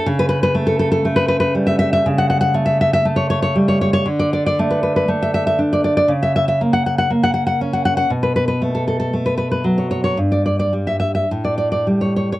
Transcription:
\new Staff \with { instrumentName = "Nylon-string guitar" } { \time 4/4 \key a \mixolydian \tempo 4 = 59 << { r32 b'32 b'32 b'32 r32 a'32 a'32 a'32 r32 b'32 b'32 b'32 r32 e''32 e''32 e''32 r32 fis''32 fis''32 fis''32 r32 e''32 e''32 e''32 r32 cis''32 cis''32 cis''32 r32 cis''32 cis''32 cis''32 | r32 d''32 d''32 d''32 r32 b'32 b'32 b'32 r32 e''32 e''32 e''32 r32 d''32 d''32 d''32 r32 e''32 e''32 e''32 r32 fis''32 fis''32 fis''32 r32 fis''32 fis''32 fis''32 r32 fis''32 fis''32 fis''32 | r32 b'32 b'32 b'32 r32 a'32 a'32 a'32 r32 b'32 b'32 b'32 r32 cis''32 cis''32 cis''32 r32 d''32 d''32 d''32 r32 e''32 e''32 e''32 r32 d''32 d''32 d''32 r32 cis''32 cis''32 cis''32 | } \\ { cis8 a8 a8 g8 cis8 a8 a8 g8 | d8 a8 a8 d'8 cis8 ais8 ais8 cis'8 | b,8 a8 a8 fis8 g,8 g8 a,8 g8 | } >> }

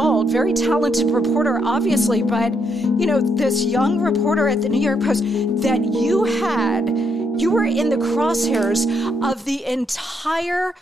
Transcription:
<<
  \new Staff \with { instrumentName = "Steel tongue drum" } { \time 6/8 \key ees \minor \tempo 4. = 64 ees'4. ees'8 r4 | aes4. aes8 r4 | des'4. des'8 r4 | ees'4. ees'8 r4 |
ees'4. ees'8 r4 | }
  \new Staff \with { instrumentName = "Steel tongue drum" } { \time 6/8 \key ees \minor bes8 bes'16 bes16 bes'8 bes16 ges'16 bes8 ges'16 bes16 | ces'8 ces''16 ces'16 ces''8 ces'16 aes'16 ces'8 aes'16 ces'16 | aes8 aes'16 aes16 aes'8 aes16 f'16 aes8 aes'16 ces'16 | bes8 bes'16 bes16 bes'8 bes16 ges'16 bes8 ges'16 bes16 |
bes8 bes'16 bes16 bes'8 bes16 ges'16 bes8 ges'16 bes16 | }
>>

